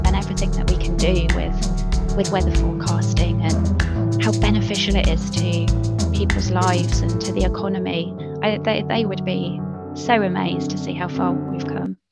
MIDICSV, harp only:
0, 0, Header, 1, 2, 480
1, 0, Start_track
1, 0, Tempo, 625000
1, 38, Time_signature, 4, 2, 24, 8
1, 9110, End_track
2, 0, Start_track
2, 0, Title_t, "Harp"
2, 0, Program_c, 0, 46
2, 0, Note_on_c, 0, 50, 80
2, 0, Note_on_c, 0, 52, 90
2, 0, Note_on_c, 0, 54, 70
2, 36, Note_on_c, 0, 42, 82
2, 266, Note_off_c, 0, 50, 0
2, 275, Note_on_c, 0, 50, 69
2, 316, Note_off_c, 0, 52, 0
2, 316, Note_off_c, 0, 54, 0
2, 387, Note_off_c, 0, 42, 0
2, 396, Note_on_c, 0, 42, 71
2, 517, Note_on_c, 0, 52, 90
2, 747, Note_off_c, 0, 42, 0
2, 756, Note_on_c, 0, 42, 72
2, 996, Note_on_c, 0, 54, 79
2, 1108, Note_off_c, 0, 42, 0
2, 1118, Note_on_c, 0, 42, 66
2, 1228, Note_off_c, 0, 42, 0
2, 1237, Note_on_c, 0, 42, 72
2, 1468, Note_off_c, 0, 50, 0
2, 1477, Note_on_c, 0, 50, 80
2, 1516, Note_off_c, 0, 52, 0
2, 1516, Note_off_c, 0, 54, 0
2, 1587, Note_off_c, 0, 42, 0
2, 1597, Note_on_c, 0, 42, 78
2, 1716, Note_on_c, 0, 52, 97
2, 1956, Note_on_c, 0, 43, 81
2, 1996, Note_off_c, 0, 42, 0
2, 1996, Note_off_c, 0, 50, 0
2, 1996, Note_off_c, 0, 52, 0
2, 2196, Note_on_c, 0, 55, 80
2, 2306, Note_off_c, 0, 43, 0
2, 2315, Note_on_c, 0, 43, 69
2, 2425, Note_off_c, 0, 43, 0
2, 2434, Note_on_c, 0, 43, 76
2, 2675, Note_on_c, 0, 48, 71
2, 2716, Note_off_c, 0, 43, 0
2, 2794, Note_on_c, 0, 43, 79
2, 2836, Note_off_c, 0, 48, 0
2, 2914, Note_on_c, 0, 52, 111
2, 3146, Note_off_c, 0, 43, 0
2, 3155, Note_on_c, 0, 43, 75
2, 3385, Note_off_c, 0, 55, 0
2, 3395, Note_on_c, 0, 55, 79
2, 3507, Note_off_c, 0, 43, 0
2, 3516, Note_on_c, 0, 43, 80
2, 3627, Note_off_c, 0, 43, 0
2, 3636, Note_on_c, 0, 43, 68
2, 3875, Note_on_c, 0, 48, 75
2, 3916, Note_off_c, 0, 43, 0
2, 3916, Note_off_c, 0, 52, 0
2, 3997, Note_on_c, 0, 43, 76
2, 4037, Note_off_c, 0, 48, 0
2, 4117, Note_on_c, 0, 52, 100
2, 4348, Note_off_c, 0, 43, 0
2, 4357, Note_on_c, 0, 43, 71
2, 4588, Note_off_c, 0, 55, 0
2, 4597, Note_on_c, 0, 55, 69
2, 4708, Note_off_c, 0, 43, 0
2, 4718, Note_on_c, 0, 43, 81
2, 4828, Note_off_c, 0, 43, 0
2, 4837, Note_on_c, 0, 43, 82
2, 5187, Note_off_c, 0, 52, 0
2, 5196, Note_on_c, 0, 52, 72
2, 5307, Note_off_c, 0, 43, 0
2, 5316, Note_on_c, 0, 43, 87
2, 5437, Note_on_c, 0, 57, 77
2, 5556, Note_on_c, 0, 45, 72
2, 5596, Note_off_c, 0, 43, 0
2, 5795, Note_on_c, 0, 42, 66
2, 5836, Note_off_c, 0, 45, 0
2, 5836, Note_off_c, 0, 52, 0
2, 5836, Note_off_c, 0, 55, 0
2, 6035, Note_on_c, 0, 48, 58
2, 6076, Note_off_c, 0, 42, 0
2, 6157, Note_on_c, 0, 42, 56
2, 6196, Note_off_c, 0, 48, 0
2, 6276, Note_on_c, 0, 50, 83
2, 6508, Note_off_c, 0, 42, 0
2, 6517, Note_on_c, 0, 42, 56
2, 6756, Note_on_c, 0, 54, 67
2, 6868, Note_off_c, 0, 42, 0
2, 6877, Note_on_c, 0, 42, 63
2, 6988, Note_off_c, 0, 42, 0
2, 6997, Note_on_c, 0, 42, 66
2, 7238, Note_on_c, 0, 48, 66
2, 7276, Note_off_c, 0, 42, 0
2, 7276, Note_off_c, 0, 50, 0
2, 7276, Note_off_c, 0, 54, 0
2, 7357, Note_on_c, 0, 42, 64
2, 7396, Note_off_c, 0, 48, 0
2, 7478, Note_on_c, 0, 50, 79
2, 7708, Note_off_c, 0, 42, 0
2, 7718, Note_on_c, 0, 42, 65
2, 7956, Note_on_c, 0, 54, 60
2, 7994, Note_off_c, 0, 57, 0
2, 8067, Note_off_c, 0, 42, 0
2, 8077, Note_on_c, 0, 42, 58
2, 8188, Note_off_c, 0, 42, 0
2, 8197, Note_on_c, 0, 42, 65
2, 8437, Note_on_c, 0, 48, 61
2, 8476, Note_off_c, 0, 42, 0
2, 8476, Note_off_c, 0, 50, 0
2, 8476, Note_off_c, 0, 54, 0
2, 8558, Note_on_c, 0, 42, 68
2, 8597, Note_off_c, 0, 48, 0
2, 8677, Note_on_c, 0, 50, 91
2, 8908, Note_off_c, 0, 42, 0
2, 8917, Note_on_c, 0, 42, 65
2, 9110, Note_off_c, 0, 42, 0
2, 9110, Note_off_c, 0, 50, 0
2, 9110, End_track
0, 0, End_of_file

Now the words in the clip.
and everything that we can do with with weather forecasting and how beneficial it is to people's lives and to the economy. I, they they would be so amazed to see how far we've come.